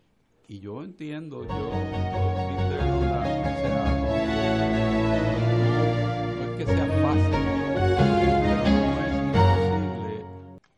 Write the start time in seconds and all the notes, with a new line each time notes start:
1.39 F#2 C#4
1.43 F#4 A#4
1.48 F#1 F#2 F#3 A#3 C#4 A#4 C#5 F#5 A#5
1.69 F#1 F#2 D#4 C#5 D#5 F#5 A#5
1.92 F#1 F#2 C#5 F#5 A#5
2.12 F#1 F#2 C#4 C#5 F#5 A#5
2.36 F#1 F#2 C#5 F#5 A#5
2.56 F#1 F#2 F#4 C#5 F#5 A#5
2.61 C#3
2.66 C#4
2.70 F4
2.75 F3 C#4 G#4 C#5 F5 G#5
2.79 C#2 C#3 F4 C#5
3.01 C#2 C#3 C#5 F5 G#5
3.21 C#2 C#3 D#4 C#5 D#5 F5 G#5
3.42 C#2 C#3 C#4 C#5 F5 G#5
3.64 C#2 C#3 C#5 F5 G#5
3.85 C#2 A2 C#3 C#5 F5 G#5
3.93 C#4
3.99 E4 A4
4.05 A1 A2 E3 E4 C#5 E5 A5
4.28 F#4 F#5
4.70 E4 C#5 E5 A5
5.05 B4
5.13 D#4 D#5
5.18 A#2
5.23 A#3
5.28 D4
5.32 F4 D5 F5
5.36 A#1 A#2 D3 D4 A#4 D5 F5
6.67 F#1 F#2 C#3 A#3 C#4 A#4 C#5
6.79 C#3
6.88 F#1 F#2 A#3 D#4 C#5 D#5
7.02 C#4
7.11 F#1 F#2 F#4 F#5
7.23 A#4
7.31 F#1 F#2 C#4 A#4 C#5
7.45 F#5
7.55 C#5
7.67 A#4
7.75 F#1 F#2 F#4 F#5
7.89 A#3
7.97 C#2 C#3 F3 G#3 F4 G#4 F5
8.10 G#3
8.21 C#2 C#4 C#5
8.32 F4
8.41 C#2 D#4 G#4 D#5 F5
8.55 C#5
8.64 C#2 C#4 G#4 C#5 F5
8.77 G#5
8.89 F5
9.01 C#5
9.11 C#2 G#4 F5
9.25 C#4
9.34 F#1 F#2 C#3 F#3 A#3 C#4 F#4 A#4 C#5 F#5 A#5